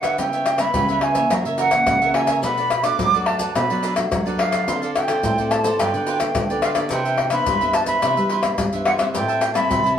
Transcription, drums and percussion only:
0.03 pandeiro, tamborim, maracas, surdo
0.18 pandeiro, maracas, surdo
0.33 pandeiro, maracas
0.46 pandeiro, tamborim, maracas
0.58 pandeiro, tamborim, maracas
0.74 pandeiro, maracas, surdo
0.89 pandeiro, maracas, surdo
1.01 pandeiro, tamborim
1.15 pandeiro, maracas, surdo
1.30 pandeiro, tamborim, maracas, surdo
1.45 pandeiro, maracas
1.58 pandeiro, maracas
1.71 pandeiro, tamborim, maracas, surdo
1.87 pandeiro, tamborim, maracas, surdo
2.02 pandeiro, maracas
2.14 pandeiro, tamborim
2.27 pandeiro, tamborim, maracas, surdo
2.43 pandeiro, maracas, surdo
2.58 pandeiro, maracas
2.70 pandeiro, tamborim, maracas, surdo
2.84 pandeiro, tamborim, maracas
2.99 pandeiro, maracas, surdo
3.14 pandeiro, maracas, surdo
3.26 pandeiro, tamborim
3.39 pandeiro, maracas, surdo
3.55 pandeiro, tamborim, maracas, surdo
3.70 pandeiro, maracas
3.83 pandeiro, maracas
3.96 pandeiro, tamborim, maracas, surdo
4.12 pandeiro, tamborim, maracas, surdo
4.26 pandeiro, maracas
4.39 pandeiro, tamborim
4.52 pandeiro, tamborim, maracas, surdo
4.68 pandeiro, maracas, surdo
4.83 pandeiro, maracas
4.96 pandeiro, tamborim, maracas, surdo
5.08 pandeiro, tamborim, maracas
5.23 pandeiro, maracas, surdo
5.38 pandeiro, maracas, surdo
5.51 pandeiro, tamborim, maracas
5.64 pandeiro, maracas, surdo
5.79 pandeiro, tamborim, maracas, surdo
5.94 pandeiro, maracas
6.07 pandeiro, maracas
6.20 pandeiro, tamborim, maracas, surdo
6.35 pandeiro, tamborim, maracas, surdo
6.50 pandeiro, maracas
6.62 pandeiro, tamborim, maracas
6.75 pandeiro, tamborim, maracas, surdo
6.90 pandeiro, maracas, surdo
7.05 pandeiro, maracas
7.18 pandeiro, tamborim, surdo
7.30 pandeiro, tamborim, maracas
7.46 pandeiro, maracas, surdo
7.61 pandeiro, maracas, surdo
7.73 pandeiro, tamborim, maracas
7.86 pandeiro, maracas, surdo
8.02 pandeiro, tamborim, maracas, surdo
8.17 pandeiro, maracas
8.29 pandeiro
8.43 pandeiro, tamborim, maracas, surdo
8.58 pandeiro, tamborim, maracas, surdo
8.73 pandeiro, maracas
8.85 pandeiro, tamborim
8.99 pandeiro, tamborim, maracas, surdo
9.15 pandeiro, maracas, surdo
9.29 pandeiro, maracas
9.41 pandeiro, tamborim, maracas
9.55 pandeiro, tamborim, maracas
9.71 pandeiro, maracas, surdo
9.86 pandeiro, maracas, surdo

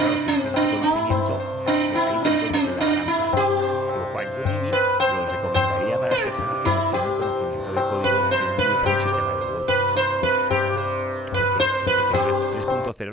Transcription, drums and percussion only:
0.54 tabla na
1.10 tabla na, tabla ge
1.66 tabla na
1.94 tabla na
2.23 tabla te
2.36 tabla te
2.51 tabla ke
2.65 tabla te
2.79 tabla te
2.92 tabla te
3.06 tabla ke
3.19 tabla te
3.33 tabla na, tabla ge
3.89 tabla na
4.45 tabla tin, tabla ge
4.72 tabla na
5.00 tabla na
5.28 tabla na
5.56 tabla na, tabla ge
5.84 tabla te
6.11 tabla te
6.25 tabla te
6.39 tabla ke
6.53 tabla te
6.66 tabla tin, tabla ge
6.93 tabla na
7.21 tabla na
7.77 tabla na
8.04 tabla tin, tabla ge
8.31 tabla te
8.58 tabla ke
8.86 tabla na, tabla ge
9.68 tabla tin, tabla ge
9.96 tabla te
10.23 tabla ke
10.51 tabla na, tabla ge
11.32 tabla tin, tabla ge
11.60 tabla te
11.87 tabla ke
12.13 tabla na, tabla ge
12.68 tabla na

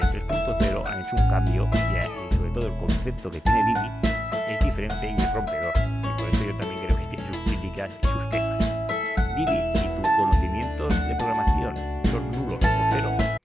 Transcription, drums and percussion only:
0.03 kick, snare
0.32 snare
0.60 kick, snare, hi-hat pedal
0.89 snare
1.03 snare
1.16 kick, snare
1.46 snare
1.74 kick, snare, hi-hat pedal
2.02 snare
2.17 snare
2.31 kick, snare
2.60 snare
2.88 kick, snare, hi-hat pedal
3.17 snare
3.31 snare
3.45 kick, snare
3.75 snare
4.03 kick, snare, hi-hat pedal
4.32 snare
4.46 snare
4.61 kick, snare
4.90 snare
5.18 kick, snare, hi-hat pedal
5.47 snare
5.61 snare
5.75 kick, snare
6.04 snare
6.32 kick, snare, hi-hat pedal
6.61 snare
6.75 snare
6.89 kick, snare
7.18 snare
7.46 kick, snare, hi-hat pedal
7.75 snare
7.89 snare
8.03 kick, snare
8.31 snare
8.60 kick, snare, hi-hat pedal
8.89 snare
9.03 snare
9.17 kick, snare
9.46 snare
9.75 kick, snare, hi-hat pedal
10.04 snare
10.18 snare
10.32 kick, snare
10.61 snare
10.90 kick, snare, hi-hat pedal
11.19 snare
11.33 snare
11.47 kick, snare
11.76 snare
12.04 kick, snare, hi-hat pedal
12.33 snare
12.48 snare
12.62 kick, snare
12.91 snare
13.19 kick, snare, hi-hat pedal

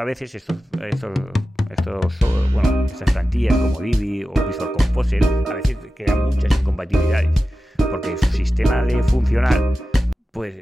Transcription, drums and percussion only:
0.50 high tom
0.74 high tom
0.92 mid tom
1.16 mid tom
1.35 mid tom
1.59 mid tom
1.78 floor tom
2.02 floor tom
2.21 kick, crash
2.64 kick, closed hi-hat
2.88 closed hi-hat
3.07 kick, cross-stick, closed hi-hat
3.50 kick, open hi-hat
3.75 closed hi-hat
3.93 kick, closed hi-hat
4.36 kick, closed hi-hat
4.60 closed hi-hat
4.79 kick, cross-stick, closed hi-hat
5.22 kick, closed hi-hat
5.46 closed hi-hat
5.65 kick, closed hi-hat
6.07 kick, closed hi-hat
6.32 closed hi-hat
6.50 kick, cross-stick, closed hi-hat
6.93 kick, open hi-hat
7.18 closed hi-hat
7.36 kick, closed hi-hat
7.79 kick, closed hi-hat
8.03 cross-stick, closed hi-hat
8.22 kick, cross-stick, closed hi-hat
8.65 kick, closed hi-hat
8.90 closed hi-hat
9.08 kick, closed hi-hat
9.51 kick, closed hi-hat
9.75 closed hi-hat
9.94 kick, cross-stick, closed hi-hat

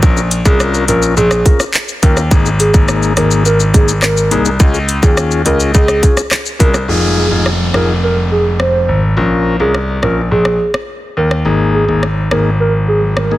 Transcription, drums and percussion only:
0.03 kick, high bongo, shaker
0.17 high bongo, shaker
0.31 closed hi-hat, shaker
0.45 kick, shaker
0.60 cross-stick, shaker
0.74 shaker
0.88 closed hi-hat, shaker
1.02 shaker
1.17 high bongo, shaker
1.31 cross-stick, high bongo, shaker
1.46 kick, closed hi-hat, high bongo, shaker
1.60 cross-stick, shaker
1.74 clap, shaker
1.88 shaker
2.03 kick, closed hi-hat, low bongo, shaker
2.17 cross-stick, high bongo, shaker
2.31 kick, high bongo, shaker
2.46 high bongo, shaker
2.60 closed hi-hat, shaker
2.74 kick, shaker
2.88 cross-stick, shaker
3.03 shaker
3.17 cross-stick, closed hi-hat, shaker
3.31 shaker
3.46 high bongo, shaker
3.60 high bongo, shaker
3.74 kick, closed hi-hat, high bongo, shaker
3.88 shaker
4.02 cross-stick, clap, shaker
4.17 shaker
4.31 closed hi-hat, low bongo, shaker
4.45 high bongo, shaker
4.60 kick, high bongo, shaker
4.74 high bongo, shaker
4.89 closed hi-hat, shaker
5.03 kick, shaker
5.17 cross-stick, shaker
5.31 shaker
5.46 closed hi-hat, low bongo, shaker
5.60 shaker
5.74 kick, high bongo, shaker
5.88 cross-stick, high bongo, shaker
6.03 kick, closed hi-hat, high bongo, shaker
6.17 cross-stick, shaker
6.31 cross-stick, clap, shaker
6.46 shaker
6.60 kick, closed hi-hat, low bongo, shaker
6.74 cross-stick, high bongo, shaker
7.46 cross-stick
7.74 cross-stick
8.60 cross-stick
9.74 cross-stick
10.03 cross-stick
10.45 cross-stick
10.74 cross-stick
11.31 cross-stick
12.03 cross-stick
12.31 cross-stick
13.17 cross-stick

